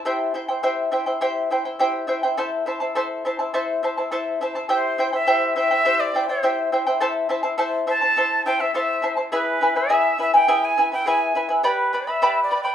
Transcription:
0.05 E4 G4 C5 E5 G5
0.34 E4 C5 E5 G5
0.48 E4 C5 G5
0.63 E4 G4 C5 E5 G5
0.92 E4 C5 E5 G5
1.06 E4 C5 G5
1.21 E4 G4 C5 E5 G5
1.50 E4 C5 E5 G5
1.65 E4 C5 G5
1.79 E4 G4 C5 E5 G5
2.07 E4 C5 E5 G5
2.23 E4 C5 G5
2.38 E4 A4 C5 E5 A5
2.66 E4 C5 E5 A5
2.80 E4 C5 A5
2.95 E4 A4 C5 E5 A5
3.25 E4 C5 E5 A5
3.39 E4 C5 A5
3.54 E4 A4 C5 E5 A5
3.83 E4 C5 E5 A5
3.97 E4 C5 A5
4.12 E4 A4 C5 E5 A5
4.41 E4 C5 E5 A5
4.55 E4 C5 A5
4.69 E4 G4 C5 E5 G5
4.98 E4 C5 E5 G5
5.13 E4 C5 E5 G5
5.27 E4 G4 C5 E5 G5
5.56 E4 C5 E5 G5
5.71 E4 C5 G5
5.85 E4 G4 C5 E5 G5
6.00 D5
6.15 E4 C5 E5 G5
6.29 E4 C5 G5
6.43 E4 G4 C5 E5 G5
6.72 E4 C5 E5 G5
6.87 E4 C5 G5
7.00 E4 A4 C5 E5 A5
7.29 E4 C5 E5 A5
7.43 E4 C5 A5
7.58 E4 A4 C5 E5 A5
7.87 E4 C5 E5 A5
8.01 E4 C5 A5
8.17 E4 A4 C5 E5 A5
8.46 E4 C5 E5 G5 A5
8.60 E4 C5 E5 A5
8.74 E4 A4 C5 E5 F5 A5
8.79 E5
9.02 E4 C5 E5 A5
9.17 E4 C5 A5
9.32 E4 G#4 B4 E5 G#5
9.61 E4 B4 E5 G#5
9.76 E4 B4 E5 G#5
9.89 E4 G#4 B4 E5 G#5
10.18 E4 B4 E5 G#5
10.34 E4 B4 G5 G#5
10.48 E4 G#4 B4 E5 G#5
10.65 G#5
10.78 E4 B4 E5 G#5
10.92 E4 B4 G5 G#5
11.06 E4 G#4 B4 E5 G#5
11.35 E4 B4 E5 G#5
11.49 E4 B4 G#5
11.63 G4 B4 D5 G5 B5
11.93 B4 D5 G5 B5
12.07 B4 D5 E5 B5
12.22 G4 B4 D5 G5 B5
12.43 D5
12.51 B4 D5 G5 B5
12.63 B4 D5 G5 B5

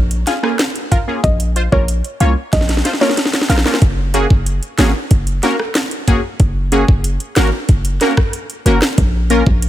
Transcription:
Already playing: A#1
0.11 closed hi-hat
0.27 F4 G#4 F5, snare, closed hi-hat
0.43 A#3 C#4 F4 G#4, cross-stick
0.59 snare, closed hi-hat
0.76 closed hi-hat
0.91 F4 A#4 F5, kick, closed hi-hat
1.08 A#3 C#4 F4 G#4
1.24 A#1 D#5, kick, closed hi-hat
1.40 closed hi-hat
1.56 F4 C5, closed hi-hat
1.72 A#1 A#3 C#4 F4 A#4 C#5, kick
1.88 closed hi-hat
2.04 closed hi-hat
2.20 C2 A#3 C#4 F4 C#5 F5, closed hi-hat
2.53 A#1 D#5, kick, snare, closed hi-hat
2.61 snare
2.69 snare, closed hi-hat
2.77 snare
2.85 F4 C5, snare, closed hi-hat
2.93 snare
3.01 A#3 C#4 F4 A#4 C#5, snare
3.09 snare
3.17 snare, closed hi-hat
3.25 snare
3.33 snare, closed hi-hat
3.41 snare
3.49 A#1 F4 A#4 F5, snare, closed hi-hat
3.58 snare
3.66 A#3 C#4 F4 A#4, snare
3.74 snare
3.82 F#1, kick, closed hi-hat
4.14 A#3 C#4 F#4 G#4, closed hi-hat
4.30 F#1, kick
4.46 closed hi-hat
4.63 closed hi-hat
4.78 G#1 A#3 C#4 F#4 G#4, snare, closed hi-hat
5.11 F#1, kick, closed hi-hat
5.27 closed hi-hat
5.43 A#3 C#4 F#4 A#4, snare, closed hi-hat
5.60 cross-stick
5.75 snare, closed hi-hat
5.91 closed hi-hat
6.08 A#3 C#4 F#4 G#4, kick, closed hi-hat
6.40 F#1, kick, closed hi-hat
6.72 A#3 C#4 F#4 G#4, closed hi-hat
6.88 F#1, kick
7.04 closed hi-hat
7.20 closed hi-hat
7.36 G#1 A#3 C#4 F#4 A#4, snare, closed hi-hat
7.69 F#1, kick, closed hi-hat
7.85 closed hi-hat
8.01 A#3 C#4 F#4 A#4, snare, closed hi-hat
8.17 kick, cross-stick
8.33 closed hi-hat
8.50 closed hi-hat
8.66 F#1 A#3 C#4 F#4 A#4, closed hi-hat
8.82 snare
8.98 A#1, kick, closed hi-hat
9.30 A#3 C#4 F4 A#4, closed hi-hat
9.47 A#1, kick
9.62 closed hi-hat

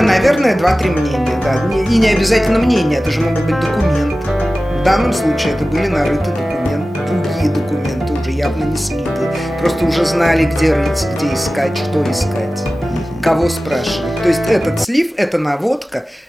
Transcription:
Already playing: A1 A#3
0.07 G3 G4 A4, cowbell, high conga
0.22 E2 E3 G3 E4 E5, high conga, low conga, claves
0.38 cowbell, high conga
0.53 G3 G4 A4, high conga
0.67 D2, cowbell, high conga, claves
0.82 D3 D4 D5, cowbell, high conga
0.97 D3 D4 D5, cowbell, high conga
1.12 B3, high conga
1.26 F#3 F#4 A4, cowbell, high conga, claves
1.41 A1 D3 C4 D4 D5, cowbell, high conga
1.56 cowbell, high conga
1.71 A1 F#3 F#4 A4, high conga, claves
1.86 G1, cowbell, high conga
2.01 F3 F4 F5, cowbell, high conga
2.16 cowbell, high conga, claves
2.31 F3 A3 F4 F5, high conga
2.46 B3 B4 D5, cowbell, high conga
2.60 D2 F3 B3 F4 F5, high conga, low conga, claves
2.76 cowbell
2.91 B3 B4 D5, high conga
3.05 A1, cowbell, high conga, claves
3.20 E3 E4 E5, cowbell, high conga
3.35 E3 E4 E5, cowbell, high conga
3.50 C4, high conga
3.65 G3 G4 A4, cowbell, high conga, claves
3.80 D2 D3 D4 D5, cowbell, high conga
3.95 cowbell, high conga
4.10 A1 F#3 F#4 A4, high conga, claves
4.24 G1 E3 G3, cowbell, high conga
4.40 F3 F4 F5, cowbell, high conga
4.55 D3 F3, high bongo, high conga, claves
4.70 F3 F4 F5, high conga
4.85 B3 B4 D5, high bongo, high conga
5.00 D2 E3 F3 G3 F4 F5, high conga, low conga, claves
5.15 F3 A3, high bongo, high conga, low conga
5.31 B3 B4 D5, high conga
5.45 G1, high bongo, low bongo, high conga, claves
5.60 F3 F4 F5, high conga
5.75 B2 E3 F3 F4 F5, high bongo, high conga
5.90 E3 G3, high bongo, high conga
6.05 B3 B4 D5, high bongo, high conga, claves
6.20 G2 D3 F3 F4 F5, high bongo, high conga
6.35 B2 E3, high bongo, high conga
6.50 F2 B3 B4 D5, high conga, claves
6.65 G2, high bongo, low bongo, high conga
6.80 F3 F4 F5, high bongo, high conga
6.95 B2 D3, high bongo, high conga, claves
7.09 F3 F4 F5, high conga
7.24 B2 E3 B3 B4 D5, high bongo, high conga
7.40 G2 B2 D3 F3 F4 F5, high conga, low conga, claves
7.55 high bongo, high conga, low conga
7.70 B3 B4 D5, high conga
7.84 D2, high bongo, low bongo, high conga, claves
8.00 F3 F4 F5, high conga
8.15 F3 F4 F5, high bongo, high conga
8.30 high bongo, high conga
8.45 A3 A4 C5, high bongo, high conga, claves
8.60 G1 F3 F4 F5, high bongo, high conga
8.74 high bongo, high conga
8.90 B1 B3 B4 D5, high conga, claves
9.05 C2 E3 G3, high bongo, low bongo, high conga
9.20 E3 E4 E5, high bongo, high conga
9.35 C3 E3, high bongo, high conga, claves
9.50 E3 E4 E5, high conga
9.65 G3 G4 A#4, high bongo, high conga
9.80 C2 E3 E4 E5, high conga, low conga, claves
9.95 E3 G3, high bongo, high conga
10.10 G3 G4 A#4, high conga
10.25 C#2, high bongo, low bongo, high conga, claves
10.41 E3 E4 E5, high conga
10.56 C#3 E3 E4 E5, high bongo, high conga
10.71 E3 G3, high bongo, high conga
10.86 G3 G4 A#4, high bongo, high conga, claves
11.00 G2 D#3 E3 F#3 E4 E5, high bongo, high conga
11.16 C#3 E3, high bongo, high conga
11.30 F#2 G3 G4 A#4, high conga, claves
11.45 G2, high bongo, low bongo, high conga
11.61 F3 F4 F5, high bongo, high conga
11.76 B2 D3, high bongo, high conga, claves
11.91 B2 D3 F3 F4 F5, high conga
12.05 B2 E3 B3 B4 D5, high bongo, high conga
12.20 G2 B2 D3 F3 F4 F5, high conga, low conga, claves
12.36 high bongo, high conga
12.51 B3 B4 D5, high conga
12.66 B1, high bongo, low bongo, high conga, claves
12.82 F3 F4 F5, high conga
12.96 F3 F4 F5, high bongo, high conga
13.11 high bongo, high conga
13.26 A3 A4 B4, high bongo, high conga, claves
13.41 E2 E3 E4 E5, high bongo, high conga
13.57 high bongo, high conga
13.71 G#3 G#4 C5, high conga, claves
13.86 A1 E3 G3, high bongo, low bongo, high conga
14.02 E3 E4 E5, high bongo, high conga
14.17 E3 A3, high bongo, high conga, claves
14.32 E3 E4 E5, high conga
14.47 G3 G4 A4, high bongo, high conga
14.61 A2 E3 E4 E5, high conga, low conga, claves
14.77 G3 B3, high bongo, high conga, low conga

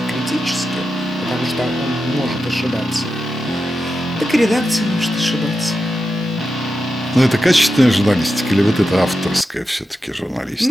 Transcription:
Already playing: B2 F#3 B3
0.14 B1 F#2 B2
1.25 E2 B2 E3
2.37 B1 F#2 B2
3.04 D2 A2 D3
3.47 F2 C3 F3
4.15 B1 F#2 B2
4.59 A2 E3 A3
6.38 B1 F#2 B2
7.51 D2 A2 D3
7.94 B1 F#2 B2
8.62 F2 C3 F3
9.06 F#2 C#3 F#3

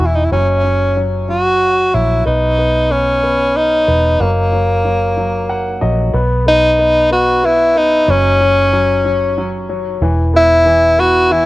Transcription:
Already playing: B3
0.00 E1 E3
0.06 E4
0.15 D#4
0.25 E4
0.32 F#1 F#3 C#4
0.64 F#3
0.97 F#3
1.29 F#3 F#4
1.94 A#1 F#3 E4
2.25 B1 B3 D#4
2.58 B3
2.90 B3 C#4
3.23 B3
3.56 D#4
3.88 E1 B3
4.20 F#1 F#3 A#3
4.53 F#3
4.85 F#3
5.17 F#3
5.49 F#5
5.81 A#1 F#3 D#5
6.14 B1 B3
6.46 B3 D#4
6.79 B3
7.11 B3 F#4
7.43 B3 E4
7.76 B3 D#4
8.08 F#1 F#3 C#4
8.41 F#3
8.73 F#3
9.05 F#3
9.38 F#3
9.69 F#3
10.02 E1 E3
10.34 B3 E4
10.66 E3
10.98 B3 F#4
11.31 E3 E4

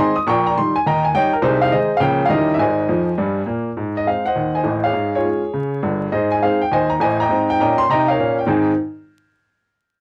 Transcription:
Already playing: D#3 G#3 C4 C6
0.00 D#5 G#5
0.16 D#6
0.27 A#1 A#2 G5 A#5 C#6
0.47 A#5
0.58 D#3 G3 D#4 C6
0.76 G#5
0.86 D#2 D#3 D#5 G5 A#5
1.05 G#5
1.14 D#3 G3 D#4 C#5 D#5 G5
1.33 A#4
1.42 C2 C3 D#4 G#4 C5
1.62 F5
1.72 D#3 G#3 D#4 G#4 C5 D#5
1.97 C#2 C#3 F5 G5
2.01 F3 A#3 C#4
2.25 D#2 G3 F5
2.29 D#3 C#4 E4 G4 A#4 D#5
2.54 E5
2.58 G#1 G#2 C5 D#5 G#5
2.89 F2 F3
3.18 G2 G3
3.46 A#2 A#3
3.77 G#2
3.97 D#5
4.07 G#3 C4 D#4 F5
4.25 C5 D#5 F#5
4.36 D#2
4.55 C5 D#5 G#5
4.64 A1 A2
4.84 G#4 C#5 F5
4.93 G#2
5.15 F4 G#4 C#5
5.25 G#3 C#4 F4
5.53 C#3
5.82 G1 G2
6.12 G#2 G#4 C5 D#5
6.32 G#5
6.42 G#3 C4 D#4 G#4 C5 F5
6.62 G5
6.72 D#2 C5 D#5 G#5
6.90 A#5
7.00 A1 A2 C5 D#5 G#5
7.20 D#5 G5 A#5
7.29 G#2 C4
7.50 G5
7.60 A#2 C#4 D#5 G5 A#5
7.78 C6
7.90 C3 D#4 D#5 G5 A#5
8.08 A#4 C#5 F5
8.18 A#2 C#4
8.39 G5
8.47 G#2 D#3 C4 D#4 G#4 C5 G#5

